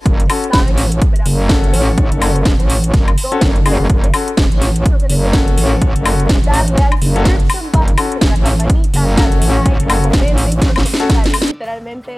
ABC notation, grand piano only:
X:1
M:4/4
L:1/16
Q:"Swing 16ths" 1/4=125
K:F#m
V:1 name="Grand piano"
z2 [CFA] z8 z [CFA]4- | [CFA]2 [CFA] z8 [CFA] z2 [CFG] z | z2 [CFA] z8 z [CFA]4- | [CFA]2 [CFA] z8 [CFA] z4 |
z2 [CFA] z8 z [CFA]4- | [CFA]2 [CFA] z8 [CFA] z4 |]